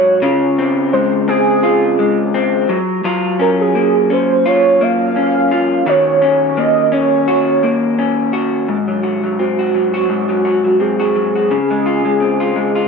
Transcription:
0.00 0.22 G#2 medium
0.00 0.30 F#3 medium
0.00 0.22 F#4 medium
0.00 0.54 C#5 medium
0.22 2.69 C#3 medium
0.22 1.63 F4 medium
0.58 1.27 C4 medium
0.93 1.98 G#3 medium
0.93 1.26 C5 loud
1.28 2.33 C4 medium
1.28 2.30 G#4 loud
1.63 3.05 F4 medium
1.99 2.77 G#3 medium
2.34 2.77 C4 medium
2.69 3.04 F#3 medium
3.04 5.86 F#3 medium
3.04 4.44 F4 medium
3.39 4.10 C#4 medium
3.39 3.50 A#4 medium
3.61 4.14 G#4 loud
3.75 4.81 A#3 medium
4.10 5.16 C#4 medium
4.10 4.49 C5 medium
4.46 5.50 F4 medium
4.46 4.84 C#5 loud
4.81 6.57 A#3 medium
4.81 5.87 F5 loud
5.16 6.21 C#4 medium
5.51 5.87 F4 medium
5.86 9.36 D#3 medium
5.86 7.27 F#4 medium
5.86 6.60 C#5 loud
6.22 6.91 C#4 medium
6.57 7.62 A#3 medium
6.57 6.94 D#5 loud
6.92 7.97 C#4 medium
6.92 8.34 C#5 medium
7.28 8.33 F#4 medium
7.63 8.77 A#3 medium
7.99 8.77 C#4 medium
8.33 9.03 F#4 medium
8.68 10.08 G#2 medium
8.88 9.22 F#3 medium
9.03 9.58 F#4 medium
9.23 9.73 F#3 medium
9.39 10.80 C4 medium
9.39 10.77 F#4 medium
9.59 9.93 F#4 medium
9.75 10.28 F#3 medium
9.94 10.44 F#4 medium
10.09 11.59 G#2 medium
10.29 10.63 F#3 medium
10.45 10.98 F#4 medium
10.64 11.14 F#3 soft
10.80 12.20 C4 soft
10.80 12.88 G#4 loud
11.00 11.34 F#4 medium
11.16 11.59 F#3 medium
11.35 11.59 F#4 medium
11.51 12.88 C#3 medium
11.70 12.04 G#3 medium
11.86 12.40 F4 medium
12.05 12.55 G#3 medium
12.20 12.88 C4 soft
12.40 12.75 F4 medium
12.56 12.88 G#3 medium
12.75 12.88 F4 medium

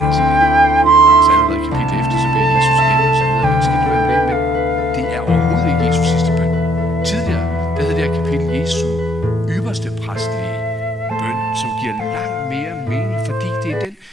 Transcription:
0.00 1.76 D2 medium
0.00 0.16 C4 medium
0.00 0.39 E4 medium
0.00 0.63 C5 medium
0.00 1.07 E5 medium
0.00 0.84 G5 loud
0.18 3.46 C4 medium
0.41 0.85 E4 medium
0.64 1.28 C5 medium
0.85 1.49 E4 medium
0.85 1.43 C6 loud
1.08 2.77 E5 medium
1.29 2.54 C5 medium
1.50 2.12 E4 medium
1.71 3.46 C2 medium
1.71 3.45 A5 loud
1.93 5.83 A3 medium
2.13 3.45 E4 medium
2.35 2.97 A4 medium
2.55 3.19 C5 medium
2.78 3.46 E5 medium
2.99 3.85 A4 medium
3.20 3.46 C5 medium
3.42 5.32 D2 medium
3.42 4.33 G5 medium
3.63 5.53 B3 medium
3.86 4.30 A4 medium
4.09 4.53 B4 medium
4.31 4.77 A4 soft
4.31 5.26 F5 medium
4.55 5.02 B4 soft
4.78 5.78 A4 soft
5.03 6.03 B4 soft
5.27 7.30 E1 soft
5.27 7.25 E2 medium
5.27 6.28 F5 medium
5.54 7.49 B3 soft
5.80 6.27 A4 soft
6.05 6.52 B4 soft
6.27 6.76 A4 soft
6.27 8.73 E5 medium
6.53 7.01 B4 soft
6.78 7.31 A4 soft
7.02 7.99 B4 soft
7.26 9.25 E2 soft
7.50 9.25 B3 soft
7.76 8.23 G#4 soft
8.00 8.47 B4 soft
8.24 8.72 G#4 soft
8.48 8.97 B4 soft
8.73 9.25 G#4 soft
8.98 9.25 B4 soft
9.22 12.85 A2 medium
10.13 11.09 A3 soft
10.13 11.10 A4 soft
10.13 11.10 C5 soft
10.13 11.11 E5 medium
11.09 11.98 A3 soft
11.09 11.99 A4 soft
11.09 11.99 C5 soft
11.09 12.01 A5 medium
11.99 12.90 A3 soft
11.99 12.90 A4 soft
11.99 12.90 C5 soft
11.99 12.88 F5 medium
12.87 13.85 A2 soft
12.87 13.30 E5 medium
13.29 13.71 C5 medium
13.70 13.85 B3 soft
13.70 13.85 G#4 soft
13.70 13.85 B4 soft
13.70 13.85 D5 medium

